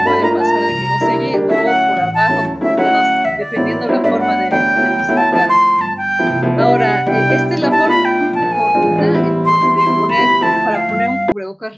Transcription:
Already playing: G2
0.06 A3 C#4 D4 F#4 B5
0.22 A3 A#3 D4 F4 A#5
0.39 A#5
0.69 C2
1.00 C2 G3 A#3 D4 E4
1.16 D2
1.33 G3 A#3 D4 G4
1.49 F#3 A3 C#4 E4 E5
1.66 F#5
1.97 A1
2.14 A5
2.29 F#3 A3 C#4 E4
2.44 D2
2.61 F#3 A3 C#4 E4 E5
2.77 F#3 A3 C#4 E4 F#5
3.24 D2 E5
3.40 D5
3.56 A1 F#3 B3 C4 E4
3.89 F#3 B3 C4 E4
4.04 G1 F#3 A3 B3 D4 E5
4.20 F#5
4.51 D2 F#3 A3 B3 D4 G5
4.76 F#3 A3 B3 E4
4.99 D2
5.08 F#3 A3 B3 E4
5.17 A5
5.32 F3 A3 C4 E4 A5
5.49 C6
5.78 G1 A5
5.97 G5
6.19 F3 A3 B3 E4
6.27 C2
6.43 F3 A3 B3 E4
6.56 G3 B3 D4 E4 D5
6.60 E5
6.76 F#5
7.01 F#5
7.06 C2 G3 B3 D4 E4 G5
7.30 G3 B3 D4 E4
7.54 B1
7.62 G3 B3 D4 E4
7.71 A5
7.86 A3 B3 D4 F4 B5
8.05 G5
8.33 A#1 A5
8.52 G#5
8.74 G#3 C4 D4 F4
8.82 A1
8.98 G#3 C4 D4 F4
9.14 G3 B3 C4 E4
9.46 C6
9.61 E2 G3 B3 C4 E4
9.77 C6
9.86 G3 B3 C4 E4
10.09 D2 B5
10.18 G3 B3 C4 E4
10.41 F3 A3 C4 E4 A5
10.75 F5
10.89 G1
11.28 F3 A3 B3 E4

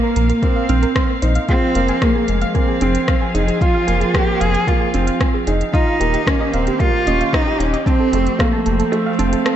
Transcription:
Already playing: A#2 A#3 A#4 F5
0.03 A#4
0.16 A#1 A#4, closed hi-hat
0.30 A#4, closed hi-hat
0.42 A#3 C4, kick, closed hi-hat
0.56 F5
0.69 A#1 C4 F6, closed hi-hat
0.83 A#4, closed hi-hat
0.96 C6, kick, cross-stick, closed hi-hat
1.22 A#1 D#4 C5, closed hi-hat
1.35 F5, closed hi-hat
1.48 F3 C4 F4 G#4, kick, closed hi-hat
1.66 C4
1.75 F1 A#3 F5, closed hi-hat
1.88 G#5, closed hi-hat
2.02 A#3 G#4, kick, cross-stick, closed hi-hat
2.15 G#4
2.28 F1 G#3, closed hi-hat
2.39 G#4 F5, closed hi-hat
2.55 A#3 C4 G#5, kick, closed hi-hat
2.68 G#4
2.81 F1 C4 G#4, closed hi-hat
2.95 closed hi-hat
3.08 F5, kick, cross-stick, closed hi-hat
3.21 G#5
3.34 F1 D#4 G#4, closed hi-hat
3.48 G#4, closed hi-hat
3.61 F4, kick, closed hi-hat
3.74 F5
3.87 F1 A#3 G#5, closed hi-hat
4.00 G#4, closed hi-hat
4.14 A#3 G4 G#4, kick, cross-stick, closed hi-hat
4.40 F1 G#4 F5, closed hi-hat
4.54 G#5, closed hi-hat
4.67 A#3 F4 G#4, kick, closed hi-hat
4.81 G#4
4.94 F1 C4, closed hi-hat
5.07 F5, closed hi-hat
5.20 G#5, kick, cross-stick, closed hi-hat
5.34 G#4
5.47 F1 D#4 G#4, closed hi-hat
5.61 closed hi-hat
5.73 D#3 D#4 F4 D#5, kick, closed hi-hat
5.87 F5
6.00 D#1 A#3 G4, closed hi-hat
6.14 A#3 G4, closed hi-hat
6.27 A#3 C#4 G4, kick, cross-stick, closed hi-hat
6.40 D#5
6.54 D#1 C4 F5, closed hi-hat
6.67 G4, closed hi-hat
6.79 A#3 F4 G4, kick, closed hi-hat
7.07 D#1 C#4 D#5, closed hi-hat
7.21 F5, closed hi-hat
7.33 D#4 G4, kick, cross-stick, closed hi-hat
7.47 G4
7.59 D#1 C#4 D#4, closed hi-hat
7.73 D#5, closed hi-hat
7.86 F3 C4 A5, kick, closed hi-hat
8.00 A4
8.13 F1 A3 C4 A4, closed hi-hat
8.27 closed hi-hat
8.39 A3 A#3 F5, kick, cross-stick, closed hi-hat
8.53 A5
8.66 F1 A4, closed hi-hat
8.80 A4 F5, closed hi-hat
8.92 A3, closed hi-hat
9.06 F5
9.19 F1 C4 A5, closed hi-hat
9.33 A4, closed hi-hat
9.46 A4, cross-stick, closed hi-hat

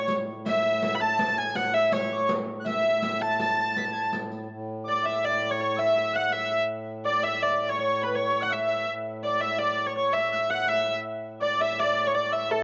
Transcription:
Already playing: D5 E5 F#5 A5
0.08 A2, riq
0.46 E5 E6, riq
0.64 F#5
0.83 E5 E6, riq
0.95 B5
1.00 A5 A6
1.19 A5 A6, riq
1.38 G#5 G#6
1.55 F#5 F#6, riq
1.73 E5 E6
1.92 C#5 C#6, riq
2.12 D6
2.29 riq
2.59 F#6
2.66 E5 E6, riq
2.84 F#5
3.02 E5 E6, riq
3.21 A5 A6
3.39 A5 A6, riq
3.58 riq
3.76 B6, riq
3.85 A6
3.93 G#6, riq
4.03 A6
4.13 riq
4.32 riq
4.49 A2
4.84 D5 D6
4.89 D5
5.03 E5
5.21 D5 D6
5.50 C#5 C#6
5.58 C#5 C#6
5.77 E5 E6
5.89 F#5
5.95 E5 E6
6.13 F#5 F#6
6.31 E5 E6
7.05 D5 D6
7.23 E5 E6
7.40 D5 D6
7.69 C#5 C#6
7.77 C#5 C#6
8.01 B4 B5
8.14 C#5 C#6
8.40 F#5 F#6
8.49 E5 E6
8.68 E5
8.87 A2
9.23 D5 D6
9.41 E5 E6
9.59 D5 D6
9.86 C#5 C#6
9.95 C#5 C#6
10.13 E5 E6
10.32 E5 E6 F#6
10.50 F#5 F#6
10.68 E5 E6
11.40 D5 D6
11.59 E5
11.77 D5 D6
12.05 C#5 C#6
12.13 D5 D6
12.31 E5 E6
12.50 A4 A5

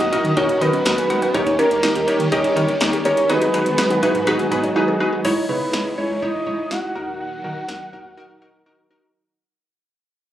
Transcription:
Already playing: A#2 D#3 F#3 C#4 F#4 D#5
0.00 D#2 F#4, closed hi-hat
0.12 D#4 E4 F#4 A#4 D#5, kick, closed hi-hat
0.25 D#3, closed hi-hat
0.37 D#2 D#4 F#4 A#4 C#5 D#5, kick, closed hi-hat
0.49 D#4, closed hi-hat
0.61 D#3 B3 D#4 F#4 A#4 B4 D#5, kick, closed hi-hat
0.73 C#4, closed hi-hat
0.86 D#2 D#4 F#4 A#4 F#5, snare, closed hi-hat
0.98 G#4, closed hi-hat
1.10 C#2 D#4 F#4 A#4 F#5, closed hi-hat
1.22 F#4, closed hi-hat
1.34 D#2 G3 A#3 C#4 D#4 G4 A#4 C#5, kick, closed hi-hat
1.47 D#2 D#4, closed hi-hat
1.59 C#4 D#4 G4 A#4 C#5, closed hi-hat
1.71 D#2, closed hi-hat
1.83 D#4 G4 A#4 D#5, snare, closed hi-hat
1.95 D#2 G4, closed hi-hat
2.08 D#4 G4 A#4 C#5, closed hi-hat
2.20 D#3, closed hi-hat
2.32 D#2 D#4 G4 A#4 C#5 D#5, kick, closed hi-hat
2.44 D#4, closed hi-hat
2.56 D#3 B3 D#4 G4 A#4 C#5, kick, closed hi-hat
2.68 C#4, closed hi-hat
2.81 D#2 D#4 G4 A#4 C#5, snare, closed hi-hat
2.93 G4, closed hi-hat
3.05 G1 D#4 G4 A#4 C#5, closed hi-hat
3.17 D#4, closed hi-hat
3.29 G#1 F#3 G#3 B3 D#4 F#4 G#4 B4, closed hi-hat
3.42 G#1 D#4, closed hi-hat
3.54 C#4 D#4 F#4 G#4 B4, closed hi-hat
3.66 G#1, closed hi-hat
3.78 D#4 F#4 G#4 B4, snare, closed hi-hat
3.90 G#1 F#4, closed hi-hat
4.03 D#4 E4 F#4 G#4 B4, kick, closed hi-hat
4.15 G#2, closed hi-hat
4.27 G#1 D#4 F#4 G#4 B4, kick, closed hi-hat
4.39 D#4, closed hi-hat
4.51 G#2 B3 D#4 F#4 G#4 B4, kick, closed hi-hat
4.64 C#4, closed hi-hat
4.76 D#4 F#4 G#4 B4
4.88 G#4
5.00 D#4 F#4 G#4 B4
5.13 F#4
5.25 C#2 C#3 E3 G#3 D#4 E4 C#5, kick, crash
5.49 C#3 D#4 E4 B4 C#5
5.73 C#2 D#4 E4 C#5, snare
5.98 C#2 D#4 E4 C#5
6.10 C#2
6.22 C#2 D#4 E4 C#5 D#5, kick
6.46 C#2 D#4 E4 C#5, kick
6.71 C#2 D#4 E4 F#4 F#5, snare
6.95 D#2 A#2 D#3 F#3 D#4 F#4 A#4
7.20 F#5
7.44 D#3 D#4 F#4 A#4
7.68 D#2 D#4 F#4 A#4, snare
7.93 D#2 D#4 F#4 A#4, kick
8.05 D#2
8.17 D#4 F#4 A#4
8.42 D#4 F#4 A#4
8.66 D#4 F#4 A#4
8.91 D#4 F#4 A#4

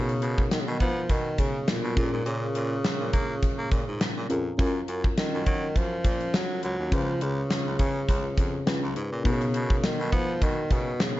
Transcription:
Already playing: B2 C#3 B3 D#4 F#4 A#4
0.09 closed hi-hat
0.22 B2, closed hi-hat
0.38 kick
0.51 D#3, snare, closed hi-hat
0.60 C#3
0.67 B2 D#3
0.80 F3 B3, kick, closed hi-hat
1.09 B2 D#3, kick, closed hi-hat
1.38 C#3, kick, closed hi-hat
1.68 A#2, snare, closed hi-hat
1.84 B2
1.96 A#2 C#4 F4 G#4 A4, kick, closed hi-hat
2.05 A#4
2.13 G#2
2.26 A#2 C#3, closed hi-hat
2.55 A#2, closed hi-hat
2.84 snare, closed hi-hat
3.00 A#2
3.13 A#3, kick, closed hi-hat
3.43 kick, closed hi-hat
3.59 A#3
3.71 A#2, kick, closed hi-hat
3.88 G#2
4.01 snare, closed hi-hat
4.17 A#2
4.29 F2 C#4 F4 G#4 A#4, closed hi-hat
4.58 F#2 C#4 F4 A#4, kick, closed hi-hat
4.88 F#2, closed hi-hat
5.04 kick
5.18 D#3, snare, closed hi-hat
5.34 F#2
5.46 F#3, kick, closed hi-hat
5.76 F#2 F3, kick, closed hi-hat
6.04 A#2, kick, closed hi-hat
6.21 closed hi-hat
6.34 F#3, snare, closed hi-hat
6.63 C#2 F#3, closed hi-hat
6.79 D#2
6.91 C#2 C#3 F3 C#4 F4 G#4 B4, kick, closed hi-hat
7.21 C#2 C#3, closed hi-hat
7.50 snare, closed hi-hat
7.66 C#2
7.79 C#3, kick, closed hi-hat
8.09 C#2, kick, closed hi-hat
8.37 F2, kick, closed hi-hat
8.66 C#4 F4 G#4 B4, snare, closed hi-hat
8.83 C#2
8.96 G#2, closed hi-hat
9.12 A#2
9.24 B2 C#3 B3 D#4 F#4 A#4, kick, closed hi-hat
9.41 closed hi-hat
9.54 B2, closed hi-hat
9.70 kick
9.84 D#3, snare, closed hi-hat
10.00 B2
10.12 F3 B3, kick, closed hi-hat
10.42 B2 D#3, kick, closed hi-hat
10.70 B2 C#3, kick, closed hi-hat
11.00 C#3, snare, closed hi-hat
11.16 B2

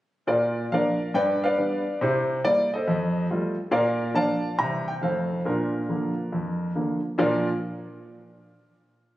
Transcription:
0.27 A#2 F4 A#4 D5
0.72 F3 A#3 D4 A#4 D5 F5
1.14 G2 B4 D5 G5
1.44 B4 D5 F5
1.58 G3 B3 D4
2.01 C3 E4 G4 C5
2.44 G3 A#3 E4 D5
2.74 A4 C5 D#5
2.88 F2
3.31 G3 A3 F4
3.71 A#2 A#4 D5 F5
4.14 F3 A#3 D4 D5 F5 A5
4.58 C3 E3 G3 C4 E5 G5 A#5
4.88 G5
5.02 F2 D#3 A3 C4 A4 C5 F5
5.45 A#2 D4 F4 A#4
5.89 D3 F3 A#3
6.33 F2
6.75 D3 F3 A#3
7.18 A#2 F3 D4 F4 A#4 D5

